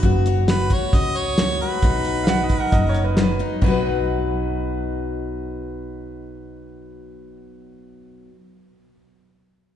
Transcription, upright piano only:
2.23 2.26 F5 medium
2.28 2.42 F#5 medium
2.43 2.57 D#5 medium
2.60 2.73 F#5 medium
2.72 2.87 D#5 medium
2.89 3.03 C#5 medium
3.04 3.18 B4 medium
3.15 3.17 A#4 medium
3.19 3.51 B4 medium
3.64 8.27 B4 medium

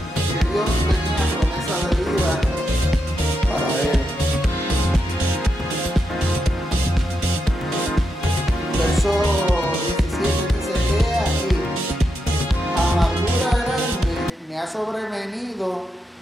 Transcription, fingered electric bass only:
0.16 0.26 F2 medium
0.41 0.52 D#2 loud
0.67 0.77 A#1 medium
0.81 1.12 D#2 loud
1.17 1.27 D#2 loud
1.81 muted fingered electric bass stroke soft
1.92 2.02 D#2 loud
2.18 2.28 D#2 medium
2.43 2.53 D#2 loud
2.68 2.78 A#1 medium
2.82 3.14 D#2 loud
3.19 3.29 D#2 loud
3.83 muted fingered electric bass stroke soft
3.95 4.05 D#2 loud
4.20 4.30 D#2 medium
4.44 4.55 F2 loud
4.70 4.80 C2 medium
4.84 5.15 F2 loud
5.20 5.30 F2 loud
5.85 muted fingered electric bass stroke soft
5.97 6.06 F2 medium
6.21 6.31 F2 medium
6.47 6.57 F2 loud
6.72 6.82 C2 medium
6.86 7.17 F2 loud
7.22 7.32 F2 loud
7.87 muted fingered electric bass stroke soft
7.98 8.08 F2 loud
8.23 8.33 F2 medium
8.48 8.58 D#2 loud
8.74 8.84 A#1 medium
8.87 9.19 D#2 loud
9.24 9.34 D#2 loud
9.88 muted fingered electric bass stroke soft
9.99 10.09 D#2 loud
10.25 10.35 D#2 medium
10.50 10.60 D#2 loud
10.75 10.85 A#1 medium
10.89 11.21 D#2 loud
11.25 11.35 D#2 loud
11.90 muted fingered electric bass stroke soft
12.01 12.11 D#2 loud
12.26 12.36 D#2 medium
12.51 12.61 F2 loud
12.77 12.87 C2 medium
12.91 13.22 F2 loud
13.27 13.37 F2 loud
13.91 muted fingered electric bass stroke soft
14.03 14.13 F2 loud

